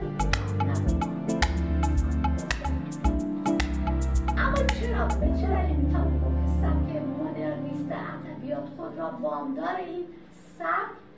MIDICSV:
0, 0, Header, 1, 5, 480
1, 0, Start_track
1, 0, Key_signature, -1, "minor"
1, 0, Tempo, 545455
1, 763, Time_signature, 4, 2, 24, 8
1, 9648, End_track
2, 0, Start_track
2, 0, Title_t, "FM electric piano"
2, 0, Program_c, 0, 5
2, 0, Control_c, 0, 64, 127
2, 0, Note_on_c, 0, 62, 84
2, 0, Note_on_c, 0, 65, 79
2, 0, Note_on_c, 0, 69, 80
2, 0, Note_on_c, 0, 70, 93
2, 756, Note_on_c, 0, 53, 74
2, 761, Note_on_c, 0, 57, 70
2, 770, Note_on_c, 0, 60, 69
2, 772, Control_c, 0, 64, 0
2, 774, Note_off_c, 0, 70, 0
2, 775, Note_off_c, 0, 65, 0
2, 777, Note_off_c, 0, 69, 0
2, 777, Note_on_c, 0, 64, 82
2, 780, Note_off_c, 0, 62, 0
2, 918, Control_c, 0, 64, 127
2, 1093, Note_off_c, 0, 53, 0
2, 1096, Note_off_c, 0, 57, 0
2, 1100, Note_off_c, 0, 60, 0
2, 1104, Note_off_c, 0, 64, 0
2, 1118, Note_on_c, 0, 53, 82
2, 1122, Note_on_c, 0, 57, 76
2, 1132, Note_on_c, 0, 60, 77
2, 1136, Note_on_c, 0, 64, 95
2, 1211, Note_off_c, 0, 53, 0
2, 1213, Note_off_c, 0, 57, 0
2, 1218, Note_off_c, 0, 60, 0
2, 1220, Note_off_c, 0, 64, 0
2, 2675, Note_on_c, 0, 55, 76
2, 2681, Note_on_c, 0, 58, 69
2, 2686, Note_on_c, 0, 62, 70
2, 2695, Control_c, 0, 64, 0
2, 2695, Note_on_c, 0, 64, 82
2, 2822, Control_c, 0, 64, 127
2, 3013, Note_off_c, 0, 55, 0
2, 3016, Note_off_c, 0, 58, 0
2, 3018, Note_off_c, 0, 62, 0
2, 3023, Note_off_c, 0, 64, 0
2, 3043, Note_on_c, 0, 55, 84
2, 3051, Note_on_c, 0, 58, 79
2, 3058, Note_on_c, 0, 62, 75
2, 3063, Note_on_c, 0, 64, 92
2, 3133, Note_off_c, 0, 55, 0
2, 3138, Note_off_c, 0, 58, 0
2, 3141, Note_off_c, 0, 62, 0
2, 3144, Note_off_c, 0, 64, 0
2, 4570, Note_on_c, 0, 53, 70
2, 4592, Note_on_c, 0, 57, 68
2, 4611, Note_on_c, 0, 60, 70
2, 4616, Control_c, 0, 64, 0
2, 4634, Note_on_c, 0, 64, 79
2, 4793, Control_c, 0, 64, 127
2, 8509, Note_off_c, 0, 53, 0
2, 8531, Note_off_c, 0, 57, 0
2, 8550, Note_off_c, 0, 60, 0
2, 8573, Note_off_c, 0, 64, 0
2, 9648, End_track
3, 0, Start_track
3, 0, Title_t, "Analog synth pad"
3, 0, Program_c, 1, 89
3, 0, Note_on_c, 1, 46, 71
3, 0, Note_on_c, 1, 50, 72
3, 0, Note_on_c, 1, 53, 71
3, 0, Note_on_c, 1, 55, 71
3, 0, Note_on_c, 1, 62, 79
3, 727, Note_off_c, 1, 46, 0
3, 727, Note_off_c, 1, 53, 0
3, 743, Note_off_c, 1, 55, 0
3, 764, Note_on_c, 1, 57, 71
3, 765, Note_on_c, 1, 53, 71
3, 766, Note_on_c, 1, 60, 70
3, 2647, Note_off_c, 1, 50, 0
3, 2649, Note_off_c, 1, 62, 0
3, 2664, Note_off_c, 1, 57, 0
3, 2665, Note_off_c, 1, 53, 0
3, 2665, Note_off_c, 1, 60, 0
3, 2683, Note_on_c, 1, 55, 67
3, 2686, Note_on_c, 1, 58, 70
3, 2689, Note_on_c, 1, 52, 68
3, 2691, Note_on_c, 1, 48, 76
3, 2691, Note_on_c, 1, 64, 82
3, 4584, Note_off_c, 1, 55, 0
3, 4585, Note_off_c, 1, 58, 0
3, 4587, Note_off_c, 1, 52, 0
3, 4588, Note_off_c, 1, 48, 0
3, 4588, Note_off_c, 1, 64, 0
3, 4606, Note_on_c, 1, 45, 76
3, 4606, Note_on_c, 1, 53, 72
3, 4606, Note_on_c, 1, 60, 70
3, 4607, Note_on_c, 1, 62, 83
3, 4608, Note_on_c, 1, 50, 70
3, 8545, Note_off_c, 1, 45, 0
3, 8545, Note_off_c, 1, 53, 0
3, 8545, Note_off_c, 1, 60, 0
3, 8546, Note_off_c, 1, 62, 0
3, 8547, Note_off_c, 1, 50, 0
3, 9648, End_track
4, 0, Start_track
4, 0, Title_t, "Sub bass"
4, 0, Program_c, 2, 38
4, 168, Note_on_c, 2, 31, 101
4, 278, Note_off_c, 2, 31, 0
4, 283, Note_on_c, 2, 43, 87
4, 734, Note_off_c, 2, 43, 0
4, 763, Note_on_c, 2, 38, 86
4, 867, Note_off_c, 2, 38, 0
4, 1244, Note_on_c, 2, 38, 92
4, 1447, Note_off_c, 2, 38, 0
4, 1484, Note_on_c, 2, 38, 88
4, 1934, Note_off_c, 2, 38, 0
4, 1965, Note_on_c, 2, 38, 71
4, 2068, Note_off_c, 2, 38, 0
4, 2327, Note_on_c, 2, 38, 89
4, 2425, Note_off_c, 2, 38, 0
4, 2677, Note_on_c, 2, 36, 90
4, 2784, Note_off_c, 2, 36, 0
4, 3159, Note_on_c, 2, 36, 91
4, 3365, Note_off_c, 2, 36, 0
4, 3399, Note_on_c, 2, 36, 90
4, 3885, Note_on_c, 2, 31, 88
4, 3898, Note_off_c, 2, 36, 0
4, 3988, Note_off_c, 2, 31, 0
4, 4011, Note_on_c, 2, 36, 81
4, 4576, Note_off_c, 2, 36, 0
4, 4600, Note_on_c, 2, 38, 86
4, 6006, Note_off_c, 2, 38, 0
4, 9648, End_track
5, 0, Start_track
5, 0, Title_t, "Drums"
5, 172, Note_on_c, 9, 77, 74
5, 178, Note_on_c, 9, 69, 59
5, 260, Note_off_c, 9, 77, 0
5, 266, Note_off_c, 9, 69, 0
5, 283, Note_on_c, 9, 36, 82
5, 294, Note_on_c, 9, 26, 86
5, 300, Note_on_c, 9, 69, 47
5, 371, Note_off_c, 9, 36, 0
5, 382, Note_off_c, 9, 26, 0
5, 388, Note_off_c, 9, 69, 0
5, 420, Note_on_c, 9, 69, 30
5, 508, Note_off_c, 9, 69, 0
5, 530, Note_on_c, 9, 77, 81
5, 618, Note_off_c, 9, 77, 0
5, 660, Note_on_c, 9, 69, 58
5, 748, Note_off_c, 9, 69, 0
5, 764, Note_on_c, 9, 36, 84
5, 778, Note_on_c, 9, 69, 46
5, 852, Note_off_c, 9, 36, 0
5, 866, Note_off_c, 9, 69, 0
5, 893, Note_on_c, 9, 77, 74
5, 899, Note_on_c, 9, 69, 30
5, 981, Note_off_c, 9, 77, 0
5, 987, Note_off_c, 9, 69, 0
5, 1137, Note_on_c, 9, 69, 58
5, 1225, Note_off_c, 9, 69, 0
5, 1243, Note_on_c, 9, 36, 86
5, 1253, Note_on_c, 9, 26, 86
5, 1253, Note_on_c, 9, 77, 74
5, 1259, Note_on_c, 9, 69, 47
5, 1331, Note_off_c, 9, 36, 0
5, 1341, Note_off_c, 9, 26, 0
5, 1341, Note_off_c, 9, 77, 0
5, 1347, Note_off_c, 9, 69, 0
5, 1379, Note_on_c, 9, 69, 28
5, 1467, Note_off_c, 9, 69, 0
5, 1610, Note_on_c, 9, 77, 72
5, 1616, Note_on_c, 9, 69, 54
5, 1698, Note_off_c, 9, 77, 0
5, 1704, Note_off_c, 9, 69, 0
5, 1721, Note_on_c, 9, 36, 93
5, 1738, Note_on_c, 9, 69, 45
5, 1809, Note_off_c, 9, 36, 0
5, 1826, Note_off_c, 9, 69, 0
5, 1859, Note_on_c, 9, 69, 28
5, 1947, Note_off_c, 9, 69, 0
5, 1973, Note_on_c, 9, 77, 76
5, 2061, Note_off_c, 9, 77, 0
5, 2099, Note_on_c, 9, 69, 54
5, 2187, Note_off_c, 9, 69, 0
5, 2201, Note_on_c, 9, 36, 83
5, 2206, Note_on_c, 9, 26, 89
5, 2212, Note_on_c, 9, 69, 46
5, 2289, Note_off_c, 9, 36, 0
5, 2294, Note_off_c, 9, 26, 0
5, 2300, Note_off_c, 9, 69, 0
5, 2328, Note_on_c, 9, 77, 70
5, 2333, Note_on_c, 9, 69, 28
5, 2416, Note_off_c, 9, 77, 0
5, 2421, Note_off_c, 9, 69, 0
5, 2569, Note_on_c, 9, 69, 59
5, 2657, Note_off_c, 9, 69, 0
5, 2679, Note_on_c, 9, 77, 66
5, 2680, Note_on_c, 9, 36, 91
5, 2685, Note_on_c, 9, 69, 46
5, 2767, Note_off_c, 9, 77, 0
5, 2768, Note_off_c, 9, 36, 0
5, 2773, Note_off_c, 9, 69, 0
5, 2812, Note_on_c, 9, 69, 28
5, 2900, Note_off_c, 9, 69, 0
5, 3042, Note_on_c, 9, 77, 74
5, 3048, Note_on_c, 9, 69, 57
5, 3130, Note_off_c, 9, 77, 0
5, 3136, Note_off_c, 9, 69, 0
5, 3161, Note_on_c, 9, 36, 79
5, 3166, Note_on_c, 9, 26, 93
5, 3172, Note_on_c, 9, 69, 47
5, 3249, Note_off_c, 9, 36, 0
5, 3254, Note_off_c, 9, 26, 0
5, 3260, Note_off_c, 9, 69, 0
5, 3289, Note_on_c, 9, 69, 27
5, 3377, Note_off_c, 9, 69, 0
5, 3405, Note_on_c, 9, 77, 64
5, 3493, Note_off_c, 9, 77, 0
5, 3536, Note_on_c, 9, 69, 57
5, 3624, Note_off_c, 9, 69, 0
5, 3643, Note_on_c, 9, 36, 86
5, 3654, Note_on_c, 9, 69, 46
5, 3731, Note_off_c, 9, 36, 0
5, 3742, Note_off_c, 9, 69, 0
5, 3768, Note_on_c, 9, 77, 76
5, 3774, Note_on_c, 9, 69, 27
5, 3856, Note_off_c, 9, 77, 0
5, 3862, Note_off_c, 9, 69, 0
5, 4014, Note_on_c, 9, 26, 29
5, 4019, Note_on_c, 9, 69, 56
5, 4102, Note_off_c, 9, 26, 0
5, 4107, Note_off_c, 9, 69, 0
5, 4121, Note_on_c, 9, 36, 81
5, 4126, Note_on_c, 9, 26, 90
5, 4126, Note_on_c, 9, 77, 73
5, 4132, Note_on_c, 9, 69, 49
5, 4209, Note_off_c, 9, 36, 0
5, 4214, Note_off_c, 9, 26, 0
5, 4214, Note_off_c, 9, 77, 0
5, 4220, Note_off_c, 9, 69, 0
5, 4252, Note_on_c, 9, 69, 27
5, 4340, Note_off_c, 9, 69, 0
5, 4486, Note_on_c, 9, 77, 66
5, 4492, Note_on_c, 9, 69, 57
5, 4574, Note_off_c, 9, 77, 0
5, 4580, Note_off_c, 9, 69, 0
5, 4599, Note_on_c, 9, 36, 90
5, 4687, Note_off_c, 9, 36, 0
5, 9648, End_track
0, 0, End_of_file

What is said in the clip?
کوتاه نه رمان. داستان کوتاه. اما چرا؟ به چه دلیل می‌توان گفت که سبک مدرنیست در ادبیات خود را وامدار این سبک